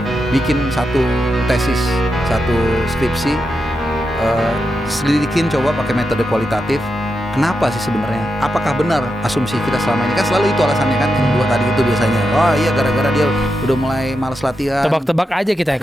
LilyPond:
<<
  \new Staff \with { instrumentName = "Pipe organ" } { \time 4/4 \key gis \minor \tempo 4 = 47 <fis' b' dis''>4 cis''16 dis''16 cis''16 ais'16 <e' gis' b'>4 ais'16 gis'16 g'16 gis'16 | <b dis' g'>4 <b dis' gis'>2~ <b dis' gis'>8 r8 | <gis, dis b dis' gis' b'>1 | }
  \new Staff \with { instrumentName = "Pipe organ" } { \clef bass \time 4/4 \key gis \minor << { b,16 dis'16 b16 fis8 dis'16 b16 fis16 e,16 b16 gis16 e16 dis,16 dis'16 ais16 dis16 | gis,16 dis'16 b16 dis8 dis'16 b16 dis16 gis16 dis'16 b16 dis8 dis'16 b16 dis16 | r1 | } \\ { b,,2 e,,4 dis,,4 | gis,,1 | gis,,1 | } >> }
>>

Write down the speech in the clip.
bikin satu tesis satu skripsi eh selidikin coba pakai metode kualitatif. Kenapa sih sebenarnya? Apakah benar asumsi kita selama ini kan selalu itu alasannya kan yang Hmm. dua tadi itu biasanya. Oh iya gara-gara dia udah mulai males latihan. Tebak-tebak aja kita kan.